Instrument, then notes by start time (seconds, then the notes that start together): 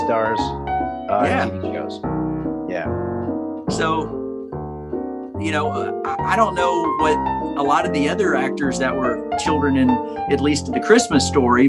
upright piano
Already playing: A5
0.00 A3 A#3 D4
0.25 A#5
0.38 C#2 C#3 G#5
0.67 F#5
0.80 B3 C#4 E4
1.09 E5
1.20 F#2 C#5
1.63 G#3 A#3 D#4 E4 F#4
2.03 B1 D#3
2.44 A#3 B3 C#4 D#4
2.85 F#1 A#2
3.27 A#3 B3 C#4 D#4
3.67 A1 A2
4.10 A3 C4 G4
4.52 D2
4.92 A#3 C4 D4 F#4
5.34 G2
5.64 F5
5.75 A3 A#3 F4 G4
6.06 G5
6.19 D2 A#5
6.57 A3 A#3 F4 G4 A#5
6.84 C6
6.99 C2 A#5
7.26 A5
7.40 A#3 C4 D4 D#4
7.65 G5
7.80 F2 A3 D#5
8.22 G3 A3 D4 D#4 F4
8.63 A#1
8.90 D5
9.04 A3 A#3 D4 D#5
9.32 F5
9.37 G#5
9.45 F1 A5
9.85 A3 A#3 D4 A5
10.16 G5
10.28 F1
10.68 A3 A#3 D4
10.73 F5
10.98 F5
11.11 F1 G5
11.53 A3 A#3 D4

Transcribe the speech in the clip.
stars uh, Yeah. TV shows. Yeah. So, you know, I, I don't know what a lot of the other actors that were children in at least the Christmas story,